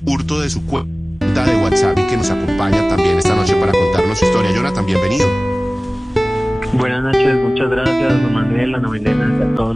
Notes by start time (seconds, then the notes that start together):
Already playing: E2 E3 G3
1.21 G2 B3 D4
1.47 E4
1.72 G4
1.97 F#4
2.24 G3 E4
2.48 D4
2.73 E4
2.98 G4
3.24 F#2 D4 F#4
3.49 G4
3.73 B4
3.98 A4
4.22 F#3 B4
4.95 C5
5.20 G2 B3 B4
6.16 A2 A4
7.13 B2 G4
7.86 E4
8.10 C3 D4
9.06 D3 A3 B3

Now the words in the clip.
hurto de su cuenta de WhatsApp y que nos acompaña también esta noche para contarnos su historia. Jonathan, bienvenido. Buenas noches, muchas gracias, Juan Manuel, Ana Milena y a todos